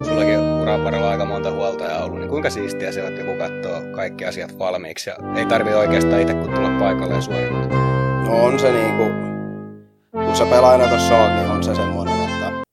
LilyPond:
<<
  \new Staff \with { instrumentName = "Trumpet section" } { \time 4/4 \key g \mixolydian \tempo 4 = 96 ees''4 \tuplet 3/2 { bes'8 bes'8 g'8 } bes'4 \tuplet 3/2 { bes'8 bes'8 g'8 } | b'2.~ b'8 r8 | g'4 e''4 c''4 \tuplet 3/2 { c''8 b'8 c''8 } | c''4 aes'2~ aes'8 r8 |
a'4 f''4 d''8 c''8 \tuplet 3/2 { a'8 c''8 c''8 } | }
  \new Staff \with { instrumentName = "French horn section" } { \time 4/4 \key g \mixolydian ees'4 \tuplet 3/2 { bes8 bes8 g8 } bes4 \tuplet 3/2 { bes8 bes8 g8 } | b2.~ b8 r8 | g4 e'4 c'4 \tuplet 3/2 { c'8 b8 c'8 } | c'4 aes2~ aes8 r8 |
a4 f'4 d'8 c'8 \tuplet 3/2 { a8 c'8 c'8 } | }
  \new Staff \with { instrumentName = "Trombone section" } { \clef bass \time 4/4 \key g \mixolydian <ees g>4 <ees g>4 <ees g>4 <ees g>4 | <d g>2.~ <d g>8 r8 | g,4 e4 c4 \tuplet 3/2 { c8 b,8 c8 } | c4 aes,2~ aes,8 r8 |
<c a>4 <c a>2 <c a>4 | }
  \new Staff \with { instrumentName = "Tuba" } { \clef bass \time 4/4 \key g \mixolydian ees,2~ ees,8 r8 f,4 | g,2.~ g,8 r8 | g,,4 e,4 c,4 \tuplet 3/2 { c,8 b,,8 c,8 } | c,4 aes,,2~ aes,,8 r8 |
f,1 | }
>>